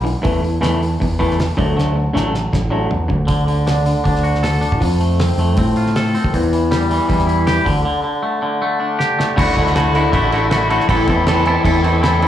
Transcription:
Already playing: picked electric bass B1
0.04 clean electric guitar D3 E3, open hi-hat
0.22 clean electric guitar E2 E3 A3, picked electric bass E2, kick, open hi-hat
0.43 clean electric guitar E2 E3, open hi-hat
0.61 clean electric guitar E2 E3 A3, picked electric bass E2, snare, open hi-hat
0.80 clean electric guitar E2 E3, open hi-hat
1.00 clean electric guitar E2 E3, picked electric bass E2, kick, open hi-hat
1.19 clean electric guitar E2 E3 A3, kick, open hi-hat
1.31 snare
1.39 clean electric guitar E2 E3, snare, open hi-hat
1.57 picked electric bass D2, clean electric guitar D3 F#3 A3, kick, open hi-hat
1.75 clean electric guitar D3 F#3 A3, snare
1.95 clean electric guitar D3 F#3
2.14 picked electric bass A1, clean electric guitar D3 F#3 A3, snare
2.32 clean electric guitar D3 F#3, snare
2.53 picked electric bass A1, clean electric guitar D3 F#3, kick, snare
2.70 clean electric guitar D3 F#3 A3
2.90 picked electric bass E2, clean electric guitar D3 F#3, floor tom
3.08 picked electric bass D2, clean electric guitar D3 F#3, kick
3.27 picked electric bass D2, clean electric guitar D3, kick, open hi-hat
3.47 clean electric guitar D3, open hi-hat
3.67 clean electric guitar D4, snare, open hi-hat
3.86 clean electric guitar D3, open hi-hat
4.04 picked electric bass D2, clean electric guitar D4, kick, open hi-hat
4.16 snare
4.23 clean electric guitar F#4, open hi-hat
4.35 snare
4.43 clean electric guitar A4, snare, open hi-hat
4.61 clean electric guitar D4, open hi-hat
4.72 picked electric bass A1, kick
4.80 picked electric bass F2, clean electric guitar F3, kick, open hi-hat
5.00 clean electric guitar A3, open hi-hat
5.20 clean electric guitar C4, snare, open hi-hat
5.38 picked electric bass F2, clean electric guitar A3, open hi-hat
5.57 picked electric bass A2, clean electric guitar C4, kick, open hi-hat
5.76 clean electric guitar F4, open hi-hat
5.87 snare
5.96 clean electric guitar A4, snare, open hi-hat
6.15 clean electric guitar C4, open hi-hat
6.24 picked electric bass D#2, kick
6.33 clean electric guitar E2, picked electric bass E2, kick, open hi-hat
6.53 clean electric guitar E3, open hi-hat
6.71 clean electric guitar G3, snare, open hi-hat
6.91 clean electric guitar E3, open hi-hat
7.08 picked electric bass E2, clean electric guitar G3, kick, open hi-hat
7.19 snare
7.27 clean electric guitar E4, open hi-hat
7.47 clean electric guitar G4, snare, open hi-hat
7.65 picked electric bass D2, clean electric guitar D3, kick, open hi-hat
7.85 clean electric guitar D3
8.04 clean electric guitar D3
8.23 clean electric guitar A3
8.42 clean electric guitar D3
8.62 clean electric guitar A3
8.80 clean electric guitar D4
8.99 clean electric guitar G4, snare
9.18 clean electric guitar A3, snare
9.36 picked electric bass D2, clean electric guitar D3 A3 E4 F#4, kick, crash
9.57 picked electric bass D2, clean electric guitar D3 A3 E4 F#4, kick, crash
9.67 snare
9.75 clean electric guitar D3 A3 E4 F#4, snare, crash
9.94 clean electric guitar D3 A3 E4 F#4, crash
10.12 picked electric bass A1, clean electric guitar D3 A3 E4 F#4, kick, crash
10.32 clean electric guitar D3 A3 E4 F#4, crash
10.50 clean electric guitar D3 A3 E4 F#4, snare, crash
10.69 clean electric guitar D3 A3 E4 F#4, crash
10.80 snare
10.88 picked electric bass A1, clean electric guitar A2 E3 C4 E4 A4, kick, crash
11.07 picked electric bass E2, clean electric guitar A2 E3 C4 E4 A4, kick, crash
11.26 clean electric guitar A2 E3 C4 E4 A4, snare, crash
11.45 clean electric guitar A2 E3 C4 E4 A4, crash
11.64 picked electric bass E2, clean electric guitar A2 E3 C4 E4 A4, kick, crash
11.83 clean electric guitar A2 E3 C4 E4 A4, crash
12.02 clean electric guitar A2 E3 C4 E4 A4, snare, crash
12.21 clean electric guitar A2 E3 C4 E4 A4, crash

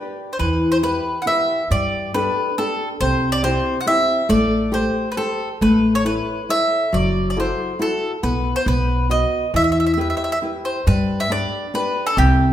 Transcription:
Already playing: nylon-string guitar D4 G4 B4
0.33 mandolin C5
0.39 upright bass E2, nylon-string guitar E3, mandolin B4
0.72 mandolin C5
0.82 nylon-string guitar E4 G4 B4, mandolin B4
1.22 nylon-string guitar E4, mandolin F#5
1.27 nylon-string guitar G4 B4, mandolin E5
1.71 upright bass G2, nylon-string guitar G3, mandolin D5
2.14 nylon-string guitar D4 G4 A4, mandolin B4
2.58 nylon-string guitar D4 G4 A4, mandolin A4
3.00 upright bass C2, nylon-string guitar C3, mandolin C5
3.32 mandolin D5
3.43 nylon-string guitar C4 E4 G4, mandolin C5
3.81 mandolin F#5
3.86 nylon-string guitar C4 E4 G4, mandolin E5
4.29 upright bass A1, nylon-string guitar A3, mandolin D5
4.72 nylon-string guitar G4 A4 C5, mandolin C5
5.12 mandolin B4
5.17 nylon-string guitar G4 A4 C5, mandolin A4
5.61 upright bass A1, nylon-string guitar A3, mandolin B4
5.95 mandolin C#5
6.05 nylon-string guitar E4 A4 C#5, mandolin B4
6.49 nylon-string guitar E4 A4 C#5, mandolin E5
6.93 upright bass F#1, nylon-string guitar F#3, mandolin D5
7.30 mandolin D5
7.37 nylon-string guitar E4 F#4 A4, mandolin C5
7.79 nylon-string guitar E4 F#4 A4, mandolin A4
8.23 upright bass B1, nylon-string guitar B3, mandolin B4
8.56 mandolin C5
8.66 upright bass B1, nylon-string guitar B3, mandolin B4
9.09 nylon-string guitar F#4 B4 D#5, mandolin D#5
9.54 upright bass E2, nylon-string guitar E3, mandolin E5
9.64 mandolin E5
9.72 mandolin E5
9.80 mandolin E5
9.87 mandolin E5
9.94 nylon-string guitar E4 G4, mandolin E5
9.98 nylon-string guitar B4, mandolin E5
10.10 mandolin E5
10.17 mandolin E5
10.24 mandolin E5
10.32 mandolin E5
10.42 nylon-string guitar E4 G4 B4
10.65 mandolin C5
10.87 upright bass G2, nylon-string guitar G3, mandolin B4
11.20 mandolin E5
11.30 nylon-string guitar D4 G4 B4, mandolin D5
11.74 nylon-string guitar D4 G4 B4, mandolin B4
12.07 mandolin A4
12.17 upright bass C2, nylon-string guitar C3, mandolin G4

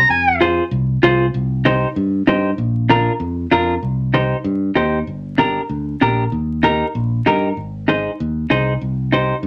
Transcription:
0.09 fingered electric bass F2, clarinet G#5
0.41 clean electric guitar F4 G#4 C5
0.71 fingered electric bass C2
1.03 fingered electric bass C2, clean electric guitar F4 G#4 C5
1.34 fingered electric bass C2
1.65 clean electric guitar D#4 G4 C5
1.96 fingered electric bass G2
2.27 fingered electric bass G2, clean electric guitar D#4 G4 C5
2.58 fingered electric bass A#1
2.89 clean electric guitar D4 F4 A#4
3.20 fingered electric bass F2
3.52 fingered electric bass F2, clean electric guitar D4 F4 A#4
3.83 fingered electric bass C2
4.14 clean electric guitar D#4 G4 C5
4.44 fingered electric bass G2
4.75 fingered electric bass D#2, clean electric guitar D#4 G4 C5
5.07 fingered electric bass G1
5.38 clean electric guitar D4 G4 A#4
5.69 fingered electric bass D2
6.01 fingered electric bass A#1, clean electric guitar D4 G4 A#4
6.32 fingered electric bass D#2
6.63 clean electric guitar D#4 G4 A#4
6.95 fingered electric bass A#1
7.26 fingered electric bass G2, clean electric guitar D#4 G4 A#4
7.57 fingered electric bass G#1
7.88 clean electric guitar D#4 G#4 C5
8.20 fingered electric bass D#2
8.50 fingered electric bass C2, clean electric guitar D#4 G#4 C5
8.81 fingered electric bass C2
9.12 clean electric guitar D#4 G4 C5
9.43 fingered electric bass G2

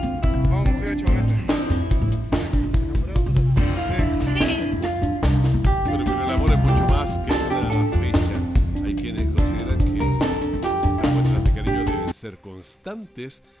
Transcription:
Already playing: hollow-body jazz guitar F4
0.03 upright bass D2, tine electric piano C4, closed hi-hat
0.23 tine electric piano C4, hollow-body jazz guitar E4, kick, closed hi-hat
0.34 upright bass C2
0.44 kick, closed hi-hat
0.65 upright bass F2, tine electric piano C4, hollow-body jazz guitar D4, kick, closed hi-hat
0.87 tine electric piano D4, closed hi-hat
1.06 upright bass A2, hollow-body jazz guitar F3 C4 D4 A4, tine electric piano C4, kick, closed hi-hat
1.28 closed hi-hat
1.39 upright bass F3
1.48 hollow-body jazz guitar F3 C4 D4 E4, tine electric piano D4, snare, closed hi-hat
1.69 upright bass F2, tine electric piano C4, snare, closed hi-hat
1.91 tine electric piano E4, kick, closed hi-hat
2.01 upright bass A2
2.12 closed hi-hat
2.32 upright bass F2, tine electric piano F4, snare, closed hi-hat
2.53 tine electric piano D4, kick, closed hi-hat
2.63 upright bass F2
2.74 tine electric piano E4, kick, closed hi-hat
2.95 upright bass D2, kick, closed hi-hat
3.15 tine electric piano F4, kick, closed hi-hat
3.26 upright bass C2
3.36 tine electric piano F4, kick, closed hi-hat
3.56 upright bass F2, hollow-body jazz guitar F3 C4 D4 A4, tine electric piano D4, kick, crash
3.77 tine electric piano E4, hollow-body jazz guitar F4, closed hi-hat
3.89 upright bass F2
3.99 tine electric piano D4, hollow-body jazz guitar E4, kick, closed hi-hat
4.20 upright bass C2, snare, closed hi-hat
4.27 hollow-body jazz guitar D4
4.40 upright bass F2, tine electric piano C4, hollow-body jazz guitar E4, snare, closed hi-hat
4.61 tine electric piano D4, closed hi-hat
4.72 upright bass F2
4.81 tine electric piano F4, hollow-body jazz guitar F4, snare, closed hi-hat
5.02 upright bass F2, tine electric piano D4, closed hi-hat
5.23 upright bass C2, tine electric piano D4, snare, closed hi-hat
5.44 tine electric piano E4, snare, closed hi-hat
5.54 upright bass F2
5.64 hollow-body jazz guitar G4, kick, closed hi-hat
5.85 upright bass F2, tine electric piano D4, hollow-body jazz guitar F4, closed hi-hat
6.06 upright bass F2, hollow-body jazz guitar G4, closed hi-hat
6.27 tine electric piano C4, hollow-body jazz guitar E4, snare, closed hi-hat
6.37 upright bass D3
6.47 upright bass C2, hollow-body jazz guitar F4, kick, closed hi-hat
6.68 hollow-body jazz guitar F3 C4 D4 G4 A4, tine electric piano E4, closed hi-hat
6.79 upright bass F2
6.88 tine electric piano F4, hollow-body jazz guitar F4, kick, snare, closed hi-hat
7.09 upright bass F2, closed hi-hat
7.29 upright bass C2, hollow-body jazz guitar F3 C4 D4 A4, tine electric piano F4, snare, closed hi-hat
7.50 tine electric piano D4, hollow-body jazz guitar G4, closed hi-hat
7.62 upright bass A2
7.70 tine electric piano D4, hollow-body jazz guitar A4, closed hi-hat
7.92 upright bass F2, hollow-body jazz guitar D4, tine electric piano F4, closed hi-hat
8.14 upright bass F2, tine electric piano F4, snare, closed hi-hat
8.35 upright bass F2, tine electric piano C4, closed hi-hat
8.55 upright bass F2, kick, closed hi-hat
8.75 tine electric piano D4, closed hi-hat
8.87 upright bass F3
8.97 closed hi-hat
9.17 upright bass D2, tine electric piano E4, closed hi-hat
9.37 upright bass F2, hollow-body jazz guitar F3 C4 D4 A4, tine electric piano D4, kick, closed hi-hat
9.58 tine electric piano E4, closed hi-hat
9.69 upright bass F2
9.80 tine electric piano D4, kick, closed hi-hat
10.00 upright bass C2, hollow-body jazz guitar A#4, closed hi-hat
10.21 upright bass F2, tine electric piano C4, hollow-body jazz guitar A4, snare, closed hi-hat
10.42 tine electric piano D4, closed hi-hat
10.53 upright bass F2
10.63 tine electric piano F4, hollow-body jazz guitar G4, snare, closed hi-hat
10.83 upright bass F2, tine electric piano D4, closed hi-hat
10.98 hollow-body jazz guitar E4
11.03 upright bass C2, tine electric piano D4, hollow-body jazz guitar F4, snare, closed hi-hat
11.24 tine electric piano E4, snare, closed hi-hat
11.36 upright bass F2
11.46 kick, closed hi-hat
11.66 upright bass F2, tine electric piano D4, hollow-body jazz guitar G4, closed hi-hat
11.87 upright bass F2, hollow-body jazz guitar A4, closed hi-hat
12.08 tine electric piano C4, snare, closed hi-hat

